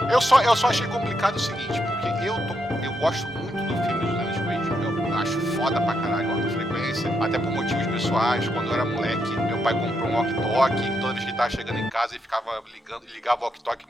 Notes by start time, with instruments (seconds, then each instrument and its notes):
Already playing: harmonium G2 D3
0.01 hurdy-gurdy F5, frame drum
0.18 hurdy-gurdy G5, frame drum
0.35 frame drum
0.43 hurdy-gurdy F5
0.51 hurdy-gurdy E5
0.68 hurdy-gurdy D5, frame drum
0.93 hurdy-gurdy F5
1.02 hurdy-gurdy E5, frame drum
1.19 hurdy-gurdy D5, frame drum
1.36 frame drum
1.52 hurdy-gurdy G5
1.68 hurdy-gurdy F5, frame drum
1.85 hurdy-gurdy E5
2.02 hurdy-gurdy F5, frame drum
2.18 hurdy-gurdy G5, frame drum
2.37 frame drum
2.53 hurdy-gurdy F5
2.69 hurdy-gurdy G5, frame drum
2.87 frame drum
3.03 frame drum
3.20 frame drum
3.35 frame drum
3.53 viola da gamba G3, harp G4, hurdy-gurdy G5, frame drum
3.70 harmonium G2 D3, viola da gamba F3, harp F4, hurdy-gurdy F5, frame drum
3.81 harp F4
3.87 viola da gamba E3, hurdy-gurdy E5
3.92 harp F4
4.03 viola da gamba F3, harp F4, hurdy-gurdy F5, frame drum
4.20 viola da gamba G3, harp G4, hurdy-gurdy G5, frame drum
4.36 frame drum
4.44 viola da gamba F3, harp F4, hurdy-gurdy F5
4.52 viola da gamba E3, harp E4, hurdy-gurdy E5
4.70 viola da gamba D3, harp D4, hurdy-gurdy D5, frame drum
4.94 viola da gamba F3, harp F4, hurdy-gurdy F5
5.03 viola da gamba E3, harp E4, hurdy-gurdy E5, frame drum
5.19 viola da gamba D3, harp D4, hurdy-gurdy D5, frame drum
5.36 viola da gamba F3, harp F4
5.53 viola da gamba G3, harp G4, hurdy-gurdy G5
5.70 viola da gamba F3, harp F4, hurdy-gurdy F5, frame drum
5.86 viola da gamba E3, harp E4, hurdy-gurdy E5
6.05 viola da gamba F3, hurdy-gurdy F5, frame drum
6.20 viola da gamba G3, harp G4, hurdy-gurdy G5, frame drum
6.37 frame drum
6.46 harp F4, hurdy-gurdy F5
6.54 viola da gamba E3, hurdy-gurdy E5
6.70 viola da gamba D3, harp D4, hurdy-gurdy D5, frame drum
6.88 frame drum
6.96 viola da gamba E3 F3, harp E4, hurdy-gurdy E5
7.00 viola da gamba E3
7.04 viola da gamba F3, hurdy-gurdy F5, frame drum
7.20 viola da gamba E3, harp E4, hurdy-gurdy E5
7.37 viola da gamba F3, harp F4, hurdy-gurdy F5, frame drum
7.54 viola da gamba G3, harp G4, hurdy-gurdy G5
7.71 harmonium G2 D3, viola da gamba F3, harp F4, hurdy-gurdy F5, frame drum
7.87 harp E4, hurdy-gurdy E5
8.04 viola da gamba F3, harp F4, hurdy-gurdy F5, frame drum
8.20 viola da gamba G3, harp G4, hurdy-gurdy G5, frame drum
8.38 frame drum
8.45 viola da gamba F3, harp F4, hurdy-gurdy F5
8.54 viola da gamba E3, harp E4, hurdy-gurdy E5
8.70 viola da gamba D3, harp D4, hurdy-gurdy D5, frame drum
8.95 viola da gamba F3, harp F4, hurdy-gurdy F5
9.04 viola da gamba E3, harp E4, hurdy-gurdy E5, frame drum
9.20 viola da gamba D3, harp D4, hurdy-gurdy D5, frame drum
9.37 viola da gamba F3, harp F4, hurdy-gurdy F5, frame drum
9.53 viola da gamba G3, harp G4, hurdy-gurdy G5
9.70 viola da gamba F3, harp F4, hurdy-gurdy F5, frame drum
9.87 viola da gamba E3, harp E4, hurdy-gurdy E5
10.02 viola da gamba F3, harp F4, hurdy-gurdy F5, frame drum
10.19 viola da gamba G3, harp G4, hurdy-gurdy G5, frame drum
10.36 harp G4, frame drum
10.53 viola da gamba F3, harp F4, hurdy-gurdy F5
10.69 viola da gamba G3, harp G4, hurdy-gurdy G5, frame drum
10.87 frame drum
11.69 harmonium G2 D3, viola da gamba A3, harp A4, hurdy-gurdy A5, frame drum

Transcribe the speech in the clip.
Eu só, eu só achei complicado o seguinte, porque eu tô. Eu gosto muito do filme do Dennis Quaid. Eu acho foda pra caralho alta frequência, até por motivos pessoais. Quando eu era moleque, meu pai comprou um walkie-talkie. Toda vez que ele tava chegando em casa, ele ficava ligando, ligava o walkie-talkie e